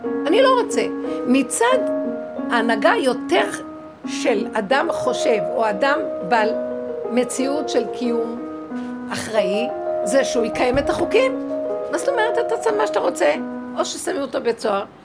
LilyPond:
<<
  \new Staff \with { instrumentName = "Kalimba" } { \time 7/8 \key ces \lydian \tempo 4 = 90 bes'8 aes'8 bes'8 ces''4 ees''4 | des''2. r8 | des''16 ees''16 f''16 ees''16 des''16 ces''16 des''16 ees''16 des''16 ces''16 ees''16 des''16 ces''16 bes'16 | aes'16 des''16 ces''16 bes'16 aes'16 bes'16 ces''4. r8 |
ees''16 g''16 f''16 ees''16 des''16 ees''16 f''16 g''16 f''16 ees''16 des''16 ces''16 des''16 ees''16 | ces''16 des''16 ces''16 ees''16 f''16 ges''16 ees''4. r8 | }
  \new Staff \with { instrumentName = "Grand piano" } { \time 7/8 \key ces \lydian des'4 des'8 ees'4 des'8 bes8 | des'4 des'8 ees'4 des'8 bes8 | aes'8 f'4 ees'8 ees'8 ces'4 | aes'8 f'4 ees'8 ees'8 ces'4 |
g'8 f'4 ees'8 ees'8 des'4 | aes'8 f'4 ees'8 ees'8 ces'4 | }
>>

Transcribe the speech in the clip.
אני לא רוצה. מצד ההנהגה יותר של אדם חושב, או אדם בעל מציאות של קיום אחראי, זה שהוא יקיים את החוקים. מה זאת אומרת, אתה עושה מה שאתה רוצה, או ששמים אותו בית סוהר,